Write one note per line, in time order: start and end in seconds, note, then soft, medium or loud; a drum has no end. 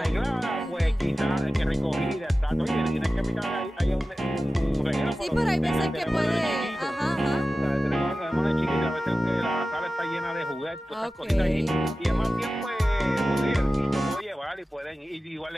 0.05 0.39 A#1 medium
0.05 kick loud
0.05 cross-stick loud
0.05 closed hi-hat medium
0.25 closed hi-hat medium
0.42 0.61 A#3 medium
0.42 0.62 C#4 medium
0.42 0.62 F#4 medium
0.42 closed hi-hat medium
0.80 kick medium
0.80 closed hi-hat medium
1.00 1.16 C#2 medium
1.00 cross-stick medium
1.18 1.52 C#2 medium
1.18 1.36 G#3 medium
1.18 1.37 C4 medium
1.18 1.37 F4 medium
1.18 closed hi-hat medium
1.37 closed hi-hat medium
1.55 2.08 C#2 medium
1.55 kick loud
1.55 cross-stick loud
1.55 closed hi-hat medium
1.74 closed hi-hat medium
1.93 2.11 G#3 medium
1.93 2.12 C4 medium
1.93 2.11 F4 medium
1.93 closed hi-hat medium
2.11 muted clean electric guitar stroke soft
2.11 closed hi-hat soft
2.30 kick loud
2.30 closed hi-hat medium
2.50 2.66 D#2 medium
2.67 3.07 D#2 medium
2.67 2.86 A#3 medium
2.67 2.87 C#4 medium
2.67 2.87 F#4 medium
2.67 closed hi-hat medium
2.86 closed hi-hat medium
3.04 3.39 A#1 medium
3.04 kick loud
3.04 cross-stick loud
3.04 closed hi-hat medium
3.24 closed hi-hat medium
3.42 3.62 A#3 medium
3.42 3.62 C#4 medium
3.42 3.62 F#4 medium
3.42 closed hi-hat medium
3.80 3.98 C#2 loud
3.80 kick medium
3.80 closed hi-hat medium
4.01 cross-stick medium
4.18 4.36 C2 medium
4.18 4.37 G#3 medium
4.18 4.37 C4 medium
4.18 4.37 F4 medium
4.18 closed hi-hat medium
4.37 4.54 C#2 medium
4.37 closed hi-hat soft
4.55 5.08 C#2 medium
4.55 kick medium
4.55 cross-stick loud
4.55 closed hi-hat medium
4.75 closed hi-hat soft
4.93 5.12 G#3 medium
4.93 5.12 C4 medium
4.93 5.12 F4 medium
4.93 closed hi-hat medium
5.12 muted clean electric guitar stroke soft
5.12 closed hi-hat soft
5.31 5.64 D#2 loud
5.68 5.86 D#2 loud
5.68 5.86 A#3 medium
5.68 5.87 C#4 medium
5.68 5.87 F#4 loud
6.06 6.39 A#1 medium
6.06 6.83 D#5 loud
6.43 6.61 A#3 medium
6.43 6.62 C#4 medium
6.43 6.62 F#4 medium
6.81 7.17 C#5 loud
7.00 7.16 C2 medium
7.18 7.52 C#2 medium
7.18 7.36 G#3 medium
7.18 7.37 C4 medium
7.18 7.37 F4 medium
7.18 7.95 C#5 medium
7.56 8.08 C#2 medium
7.92 8.11 G#3 medium
7.92 8.11 C4 medium
7.92 8.11 F4 medium
7.92 8.32 G#4 medium
8.12 muted clean electric guitar stroke soft
8.30 8.65 D#2 loud
8.30 10.51 A#4 medium
8.67 8.85 D#2 medium
8.67 8.86 A#3 medium
8.67 8.86 C#4 medium
8.67 8.87 F#4 medium
9.06 9.39 A#1 medium
9.42 9.61 A#3 medium
9.42 9.61 C#4 medium
9.42 9.62 F#4 medium
11.29 11.64 D#2 loud
11.29 kick loud
11.29 closed hi-hat medium
11.29 cabasa medium
11.67 11.86 D#2 loud
11.67 11.86 A#3 medium
11.67 11.87 C#4 medium
11.67 11.87 F#4 loud
11.67 closed hi-hat medium
11.67 cabasa soft
11.87 closed hi-hat soft
11.87 cabasa medium
12.05 12.39 A#1 medium
12.05 12.83 F#4 medium
12.05 kick loud
12.05 cross-stick loud
12.05 closed hi-hat loud
12.25 closed hi-hat medium
12.25 cabasa medium
12.42 12.61 A#3 medium
12.42 12.62 C#4 medium
12.42 12.61 F#4 medium
12.42 closed hi-hat medium
12.42 cabasa medium
12.62 muted clean electric guitar stroke soft
12.62 cabasa medium
12.80 13.58 A#4 loud
12.80 kick loud
12.80 closed hi-hat medium
12.80 cabasa medium
13.00 13.16 C2 medium
13.00 cross-stick medium
13.17 13.52 C#2 medium
13.17 13.36 G#3 medium
13.17 13.36 C4 medium
13.17 13.35 F4 medium
13.17 closed hi-hat medium
13.17 cabasa medium
13.36 13.51 G#3 soft
13.36 13.51 C4 soft
13.36 13.50 F4 medium
13.36 closed hi-hat medium
13.36 cabasa medium
13.55 14.08 C#2 loud
13.55 13.94 G#4 loud
13.55 kick loud
13.55 cross-stick loud
13.55 closed hi-hat medium
13.74 closed hi-hat medium
13.92 14.11 G#3 medium
13.92 14.11 C4 medium
13.92 14.12 F4 medium
13.92 14.20 F#4 medium
13.92 open hi-hat medium
14.11 closed hi-hat soft
14.11 cabasa medium